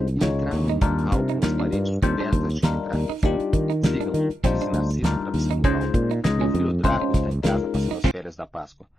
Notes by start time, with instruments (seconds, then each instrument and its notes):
Already playing: fretless electric bass C2
0.08 closed hi-hat
0.21 fretless electric bass C#2, tine electric piano G#3 C#4 D#4 F4 C#5, snare, closed hi-hat
0.51 fretless electric bass D#2, snare, open hi-hat
0.68 clean electric guitar D#4, closed hi-hat
0.81 fretless electric bass D#2, tine electric piano G3 D4 D#4 F4 A#4, clean electric guitar D4, kick, closed hi-hat
0.99 closed hi-hat
1.12 fretless electric bass C3, kick, closed hi-hat
1.29 clean electric guitar D#4, closed hi-hat
1.42 fretless electric bass D#2, tine electric piano G3 D4 D#4 F4 A#4, snare, closed hi-hat
1.60 clean electric guitar D4
1.72 fretless electric bass G2, closed hi-hat
2.02 fretless electric bass D#2, tine electric piano G3 D4 D#4 F4 C5, clean electric guitar C4, kick, closed hi-hat
2.20 clean electric guitar D4, muted fretless electric bass stroke
2.33 fretless electric bass D#2, kick, closed hi-hat
2.50 closed hi-hat
2.62 fretless electric bass D#2, tine electric piano G3 D4 D#4 F4 A#4, snare, closed hi-hat
2.93 fretless electric bass D#2, open hi-hat
3.09 clean electric guitar D#4, muted fretless electric bass stroke
3.23 fretless electric bass D#2, tine electric piano G3 D4 D#4 F4 G4, clean electric guitar D4, kick, closed hi-hat
3.40 muted fretless electric bass stroke, closed hi-hat
3.53 fretless electric bass D#3, kick, closed hi-hat
3.70 clean electric guitar D#4, closed hi-hat
3.83 fretless electric bass D#2, tine electric piano G3 D4 D#4 F4 A#4, snare, closed hi-hat
4.00 clean electric guitar D4, muted fretless electric bass stroke, closed hi-hat
4.14 fretless electric bass D#3, closed hi-hat
4.30 muted fretless electric bass stroke, closed hi-hat
4.44 fretless electric bass A#1, tine electric piano G3 D4 D#4 F4 C5, clean electric guitar C4, kick, closed hi-hat
4.61 clean electric guitar D4, closed hi-hat
4.73 fretless electric bass D2, closed hi-hat
4.90 closed hi-hat
5.03 fretless electric bass D2, tine electric piano G3 D4 D#4 F4 A#4, snare, closed hi-hat
5.34 fretless electric bass D#2, open hi-hat
5.51 clean electric guitar D#4, closed hi-hat
5.64 fretless electric bass C#2, tine electric piano G#3 C#4 D#4 F4 C5, clean electric guitar C#4, kick, closed hi-hat
5.81 snare, closed hi-hat
5.94 fretless electric bass A#2, kick, closed hi-hat
6.11 clean electric guitar D#4, closed hi-hat
6.24 fretless electric bass C#2, tine electric piano G#3 C#4 D#4 F4 D#5, snare, closed hi-hat
6.41 clean electric guitar C#4
6.54 fretless electric bass F2, closed hi-hat
6.83 fretless electric bass C#2, tine electric piano G#3 C#4 D#4 F4 C5, clean electric guitar C4, kick, closed hi-hat
7.02 clean electric guitar C#4, muted fretless electric bass stroke
7.14 fretless electric bass C#2, kick, snare, closed hi-hat
7.31 closed hi-hat
7.43 fretless electric bass C#2, tine electric piano G#3 C#4 D#4 F4 A#4, snare, closed hi-hat
7.74 fretless electric bass C#2, open hi-hat
7.91 clean electric guitar D#4, muted fretless electric bass stroke
8.04 fretless electric bass C#2, tine electric piano C4 C#4 F4, clean electric guitar C4 C#4 F4, kick, snare